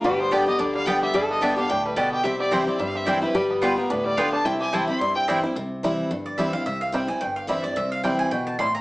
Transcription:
Already playing: D4
0.04 G1 G2 G3 G4 B4
0.19 B3 C5
0.31 D3 G3 B3 D4 G4 D5 G5
0.46 B3 G4 D#5
0.59 D2 D3 D4 D5
0.74 G3 F5
0.86 D3 G3 B3 G4 D5 G5
1.02 G4 E5
1.14 G1 G2 G3 A4 D5
1.30 B3 D#5
1.41 D3 G3 B3 D4 G4 D5 E5 A5
1.56 B3 G4 F5
1.69 D2 A2 D4 G5
1.85 G3 B4
1.96 B2 B3 G4 D5 A5
2.12 G4 G5
2.24 C2 C3 C4 G4 E5
2.40 G4 D5
2.51 E3 G3 C4 E4 C5 G5
2.66 C4 E4 D5
2.79 G1 G2 G3 E5
2.88 F5
2.95 C4 E5
3.05 E3 G3 C4 E4 C5 D5 G5
3.21 C4 E4 B4
3.35 G1 G3 G4
3.50 B3
3.62 G3 B3 F4 B4 G5
3.77 B3 F4 A#4
3.90 D2 A2 D4 B4
4.04 G3 D5
4.17 D3 B3 F4 B4 F5 G5
4.32 D4 A5
4.45 C2 C3 C4 E4 G5
4.60 G4 G#5
4.73 E3 G3 C4 E4 C5 G5 A5
4.87 C4 E4 B5
4.99 G2 G3 C6
5.15 C4 G5
5.28 E3 G3 C4 E4 C5 G5
5.43 C4 E4
5.55 C2 C3
5.83 E3 G3 C4 E4
6.11 G1 G2
6.26 D5
6.38 E3 G3 C4 E4 E5
6.53 C4 E4 F5
6.66 C2 C3 E5
6.81 F5
6.92 E3 G3 C4 E4 G5
7.08 C4 E4 G#5
7.21 G1 G2 G5
7.36 F5
7.47 E3 G3 C4 E4 E5
7.64 C4 E4 D5
7.76 C2 C3 E5
7.92 F5
8.03 E3 G3 C4 E4 G5
8.19 G#5
8.31 G1 B2 G5
8.47 A5
8.59 A2 G3 C4 E4 C6
8.75 A#5

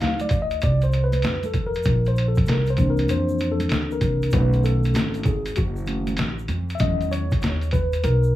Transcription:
Already playing: F#3 A3 D#4
0.00 D2 F5, snare, closed hi-hat
0.19 D5, closed hi-hat, high conga, shaker
0.29 kick, closed hi-hat, low conga, shaker
0.42 D#5
0.51 closed hi-hat, shaker
0.61 C2 D5, kick, closed hi-hat, shaker
0.81 C5, closed hi-hat, shaker
0.92 closed hi-hat, shaker
1.04 B4
1.12 closed hi-hat, high conga, shaker
1.22 F2, snare, closed hi-hat, shaker
1.43 A4, closed hi-hat, high conga, shaker
1.54 kick, closed hi-hat, high conga, low conga, shaker
1.67 A#4
1.74 closed hi-hat, shaker
1.83 A#1, kick, closed hi-hat, shaker
2.05 C5, closed hi-hat, shaker
2.16 closed hi-hat, shaker
2.28 A4
2.35 kick, closed hi-hat, shaker
2.46 C2 A#4, snare, closed hi-hat, shaker
2.66 C5, closed hi-hat, shaker
2.77 E3 A#3 C4 D4, kick, closed hi-hat, low conga, shaker
2.90 A#4
2.97 closed hi-hat, shaker
3.08 F2 C5, closed hi-hat, high conga, shaker
3.29 shaker
3.39 closed hi-hat, shaker
3.52 A4
3.60 closed hi-hat, high conga, shaker
3.69 D2, snare, closed hi-hat, shaker
3.91 A#4, shaker
4.01 C2, kick, closed hi-hat, high conga, low conga, shaker
4.22 closed hi-hat, shaker
4.31 B1 D#3 A3 C#4 B4, kick, closed hi-hat, shaker
4.53 closed hi-hat, shaker
4.64 A4, closed hi-hat, shaker
4.83 closed hi-hat, shaker
4.94 G#1, snare, closed hi-hat, shaker
5.14 closed hi-hat, shaker
5.23 G#4, kick, closed hi-hat, low conga, shaker
5.46 closed hi-hat, shaker
5.56 F#1 F#4, kick, closed hi-hat, high conga, shaker
5.76 shaker
5.86 D#3 A3 C#4, closed hi-hat, shaker
6.07 closed hi-hat, high conga, shaker
6.17 A1, snare, closed hi-hat, shaker
6.39 shaker
6.48 F2, closed hi-hat, high conga, low conga, shaker
6.69 closed hi-hat, shaker
6.75 E5, shaker
6.80 E2 D#3 F#3 G#3 C#4 D#5, kick, closed hi-hat
7.01 closed hi-hat, shaker
7.12 C#5, closed hi-hat, shaker
7.31 kick, closed hi-hat, shaker
7.42 D#2, snare, closed hi-hat, shaker
7.61 closed hi-hat, shaker
7.71 B4, kick, closed hi-hat, low conga, shaker
7.92 closed hi-hat, shaker
8.04 B1 A#4, closed hi-hat, high conga, shaker
8.23 shaker

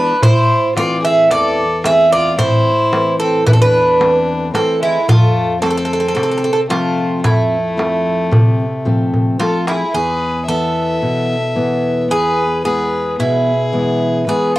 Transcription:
Already playing: E3 G#3 B3 D4 B4
0.23 A2 E4 C5, darbuka dum
0.76 E3 A3 C4 F4 D5, darbuka tek
1.03 G#4 E5, darbuka tek
1.31 E2 A4 D5, darbuka tek
1.58 darbuka tek
1.84 E3 A3 C4 G#4 E5, darbuka tek
2.12 F4 D5, darbuka tek
2.38 A2 E4 C5, darbuka tek, darbuka dum
2.92 E3 A3 C4, darbuka tek
3.20 C4 A4, darbuka tek
3.46 E2 E4 B4, darbuka dum
3.53 C4 A4
3.62 D4 B4
4.00 E3 A3 C4, darbuka tek
4.54 E3 A3 C4 A4, darbuka tek
4.82 G#3 E4
5.08 F2 A3 F4, darbuka dum
5.36 darbuka tek
5.62 F3 A3 C4 A4, darbuka tek
5.70 A4
5.77 A4
5.85 A4
5.93 A4
6.00 A4
6.08 A4
6.15 C3 A4, darbuka tek
6.23 A4
6.31 A4
6.38 A4
6.44 A4, darbuka tek
6.53 A4
6.69 F3 A3 C4 F4, darbuka tek
6.98 darbuka tek
7.24 F2 A3 E4, darbuka tek, darbuka dum
7.77 F3 A3 C4, darbuka tek
8.06 darbuka tek
8.31 C3, darbuka dum
8.60 darbuka tek
8.85 F3 A3 C4, darbuka dum
9.14 darbuka dum
9.39 F3 A3 C4 F4 A4, darbuka tek
9.67 E4 G#4, darbuka tek
9.94 E2 G#4 B4
10.48 E3 B3 A4 E5
11.02 B2
11.55 E3 B3
12.10 E2 G#4 B4
12.64 E3 G#3 B3 G#4 B4
13.19 B2 E4 G#4
13.73 E3 G#3 B3
14.27 E3 G#3 B3 G#4 B4
14.55 F4 A4

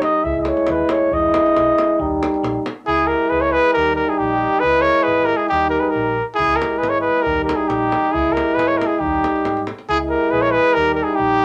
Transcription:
Already playing: G3 D#4
0.02 D#5, davul high
0.23 C#2 G#3 E4 E5, davul low
0.41 D#5
0.45 C#5, davul high
0.57 davul high
0.67 D#2 B4, davul high
0.89 C#5, davul high
1.11 E2 G#3 E4 D#5, davul low
1.34 davul high
1.46 davul high
1.56 B1, davul high
1.78 davul high
1.99 D#2 G3 D#4, davul low
2.23 davul high
2.34 davul high
2.43 A#1, davul high
2.66 davul high
2.87 C#2 G#3 E4 G#4
3.07 G4 A#4
3.29 C#2 G#4 B4
3.41 A#4 C#5
3.52 G#4 B4
3.72 G4 A#4
3.76 D#2 G3 D#4
3.94 G4 A#4
4.06 E4 G#4
4.18 A#1 D#4 G4
4.59 G#3 G#4 B4
4.64 C#2 E4
4.81 A#4 C#5
5.02 G#4 B4
5.07 G#1
5.24 G4 A#4
5.36 E4 G#4
5.47 G3 D#4 G4
5.52 D#2
5.70 G4 A#4
5.80 G#4 B4
5.89 G4 A#4
5.95 A#1
6.34 E4 G#4
6.39 C#2 G#3, davul low
6.56 G4 A#4
6.62 davul high
6.78 G#4 B4
6.82 G#1, davul high
6.87 A#4 C#5
6.99 G#4 B4
7.16 davul high
7.22 G4 A#4
7.26 D#2 G3 D#4, davul low
7.43 G4 A#4
7.49 davul high
7.54 E4 G#4
7.65 D#4 G4
7.70 A#1, davul high
7.92 davul high
8.05 davul high
8.12 C#2 G#3 E4 G#4, davul low
8.32 G4 A#4
8.37 davul high
8.55 G#1 G#4 B4
8.59 davul high
8.67 A#4 C#5
8.78 G4 A#4, davul high
8.87 E4 G#4
8.99 D#2 G3 D#4 G4
9.03 davul low
9.14 davul high
9.24 davul high
9.36 davul high
9.45 G#2, davul high
9.57 davul high
9.67 davul high
9.78 davul high
9.88 C#2 G#3 E4 G#4
10.10 G4 A#4
10.31 A#1 G#4 B4
10.42 A#4 C#5
10.51 G#4 B4
10.73 D#2 G3 G4 A#4
10.78 D#4
10.95 G4 A#4
11.03 G#4
11.08 E4
11.15 G4
11.19 A#1 D#4

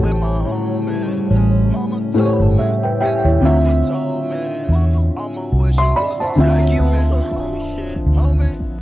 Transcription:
Already playing: A2 C#3 G3 A3 G4 C5 C#5 E5 A5
0.03 A1
1.31 A1
2.14 A2 A3 G4
2.18 C5
2.25 C#5
2.40 G1
2.58 E5
2.83 B4 G5
3.00 G4 E5 G5
3.25 D#2 E4 C#5
3.40 D2 D3 C4 F4
3.45 E5
4.69 E2
5.52 C2
5.78 E5 C6
5.96 D5 B5
6.20 C5 A5
6.36 D2 D3 C4 F4
6.40 E5
6.80 D2
8.06 D2

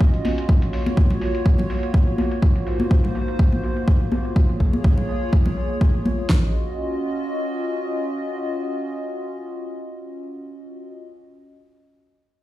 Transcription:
Already playing: C#4 F4 F#4 D#5
0.01 kick
0.14 closed hi-hat
0.25 open hi-hat, high conga
0.38 closed hi-hat
0.49 A#3 C#5, kick
0.62 closed hi-hat
0.73 open hi-hat
0.86 closed hi-hat, high conga
0.97 kick
1.10 closed hi-hat, low conga
1.21 open hi-hat
1.35 closed hi-hat
1.46 kick
1.58 closed hi-hat, high conga, low conga
1.70 open hi-hat
1.83 closed hi-hat
1.94 kick
2.07 closed hi-hat
2.18 open hi-hat, high conga
2.31 closed hi-hat
2.42 G#2 C5, kick
2.56 closed hi-hat
2.67 open hi-hat
2.80 closed hi-hat, high conga
2.91 kick
3.04 closed hi-hat, low conga
3.15 open hi-hat
3.28 closed hi-hat
3.39 kick
3.52 closed hi-hat, high conga
3.63 open hi-hat
3.77 closed hi-hat
3.88 kick
4.01 closed hi-hat
4.12 open hi-hat, high conga
4.25 closed hi-hat
4.36 F4 G#4 C#5, kick
4.49 closed hi-hat
4.60 kick, open hi-hat
4.73 closed hi-hat, high conga
4.84 kick
4.98 closed hi-hat, low conga
5.09 open hi-hat
5.22 closed hi-hat
5.33 kick
5.45 closed hi-hat, high conga, low conga
5.57 open hi-hat
5.70 closed hi-hat
5.81 kick
5.94 closed hi-hat
6.05 open hi-hat, high conga, low conga
6.18 closed hi-hat
6.29 C#4 F4 F#4 D#5, kick, snare

